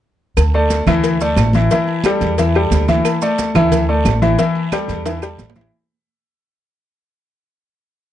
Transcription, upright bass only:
0.37 0.84 D2 loud
0.87 1.34 D2 medium
1.37 1.67 A1 loud
2.21 2.68 E2 medium
2.71 3.01 D2 medium
3.55 4.02 D2 medium
4.05 4.35 A1 medium
4.88 5.35 E2 medium
5.38 5.68 A1 medium

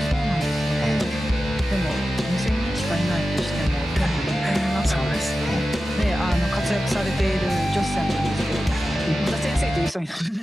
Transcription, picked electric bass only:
0.12 0.39 D2 medium
0.42 0.97 D2 medium
1.02 1.56 D2 loud
1.59 1.87 C2 medium
1.89 2.17 C2 medium
2.19 2.47 C2 medium
2.48 2.76 G1 medium
2.79 3.06 G1 medium
3.08 3.36 G1 loud
3.39 3.66 G1 medium
3.67 3.94 E2 loud
3.96 4.24 D2 loud
4.27 4.54 D2 loud
4.55 4.83 D2 medium
4.85 5.12 D2 medium
5.15 5.69 D2 medium
5.74 6.29 D2 medium
6.32 6.60 C2 medium
6.63 6.90 C2 medium
6.90 7.18 F#1 medium
7.20 7.48 G1 medium
7.50 7.77 G1 medium
7.80 8.07 G1 loud
8.09 8.37 G1 loud
8.38 8.66 G1 medium
8.68 8.95 D2 medium
8.97 9.25 D2 loud
9.27 9.54 D2 medium
9.56 9.83 D2 medium
9.86 9.91 D2 medium

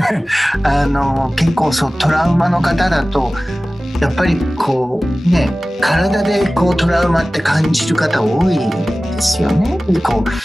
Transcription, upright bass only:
0.54 0.97 G1 medium
1.00 1.44 A1 medium
1.47 2.19 D2 medium
2.24 2.67 C2 medium
2.71 3.42 G1 medium
3.48 3.91 A1 medium
3.94 4.23 D2 medium
4.25 4.36 D2 medium
4.40 4.52 D2 medium
5.01 5.13 C2 medium
5.32 5.44 C2 medium
5.94 6.37 D2 medium
6.41 7.12 C2 medium
7.18 7.61 G2 medium
7.64 8.36 A2 medium
8.41 8.84 A2 medium
8.88 9.59 D2 medium
9.64 10.07 D2 medium
10.10 10.39 G1 medium

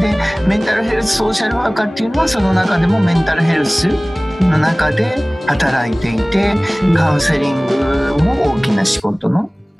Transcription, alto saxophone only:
0.00 0.12 D5 loud
0.13 0.40 D5 loud
0.39 0.92 C5 medium
0.90 1.90 G4 medium
2.16 2.41 C5 loud
2.39 2.65 A#4 medium
2.66 2.92 G#4 loud
2.90 3.15 A#4 loud
3.15 3.27 G4 medium
3.39 4.16 G#4 loud
4.15 4.40 A4 medium
4.41 4.64 A4 medium
4.66 5.63 C5 loud
6.19 6.47 A#4 loud
6.45 6.97 A4 loud
6.95 7.22 C5 loud
7.20 8.21 D5 loud
8.19 8.48 A#4 medium
8.46 9.00 G#4 medium

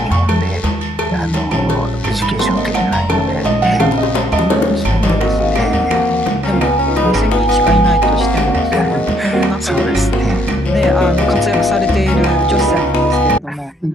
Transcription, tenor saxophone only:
5.04 5.20 G3 medium
5.21 5.37 F#3 medium
5.39 5.55 G#3 medium
5.56 5.72 A#3 medium
5.73 5.90 A#3 medium
5.91 6.23 A#3 medium
6.43 6.60 C#4 medium
6.61 6.77 B3 medium
6.79 6.95 C#4 medium
6.96 7.13 D#4 medium
7.13 7.30 C#4 medium
7.31 7.39 B3 medium
7.49 7.98 B3 medium
8.02 8.18 D#4 medium
8.20 8.53 A#3 medium
8.55 8.71 G#3 medium
8.72 8.89 A#3 medium
8.90 9.39 F#3 medium
10.66 10.99 F3 medium
11.01 11.09 F#3 medium
11.18 11.51 G#3 medium
11.54 11.87 G#3 medium
12.07 12.15 C#4 medium
12.25 12.57 B3 medium
12.60 12.76 D#4 medium
12.77 12.93 C#4 medium
12.94 13.11 D#4 medium
13.12 13.38 B3 medium

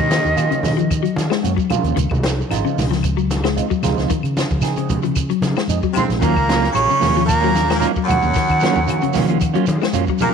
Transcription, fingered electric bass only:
0.00 0.19 D#3 medium
0.25 0.34 D#2 medium
0.37 0.48 D#3 medium
0.51 muted fingered electric bass stroke soft
0.65 1.05 D#3 medium
1.17 1.28 D#3 loud
1.44 1.54 F#2 loud
1.70 muted fingered electric bass stroke soft
1.84 1.94 D#2 medium
1.97 2.08 C#2 loud
2.11 2.41 C2 loud
2.51 2.61 G#1 medium
2.78 3.60 C#2 loud
3.84 3.94 C#2 medium
3.98 4.07 C#2 medium
4.23 4.44 C#3 medium
4.51 4.61 C#2 medium
4.62 4.73 C#3 medium
4.75 muted fingered electric bass stroke soft
4.90 5.31 C#3 medium
5.42 5.53 C#3 loud
5.68 5.79 F2 medium
5.95 muted fingered electric bass stroke soft
6.09 6.19 A#1 loud
6.23 6.33 D#2 loud
6.37 6.67 C#2 loud
6.75 6.86 A#1 medium
7.02 7.84 D#2 medium
8.10 8.20 D#2 medium
8.23 8.33 D#2 medium
8.49 8.70 D#3 medium
8.76 8.86 D#2 medium
8.89 9.00 D#3 medium
9.04 muted fingered electric bass stroke soft
9.15 9.56 D#3 medium
9.67 9.78 D#3 loud
9.94 10.05 F#2 loud
10.20 muted fingered electric bass stroke soft

